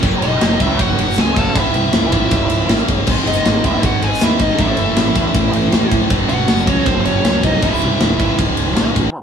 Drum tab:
CC |--------|--------|x-------|--------|
RD |xxxxxxxx|xxxxxxxx|-xxxxxxx|xxxxxxxx|
SD |--o---o-|--o---o-|--o---o-|--o---o-|
BD |o--oo--o|o--oo--o|o--oo--o|o--oo--o|

CC |--------|--------|
RD |xxxxxxxx|xxxxxxxx|
SD |--o---o-|--o---o-|
BD |o--oo--o|o--oo--o|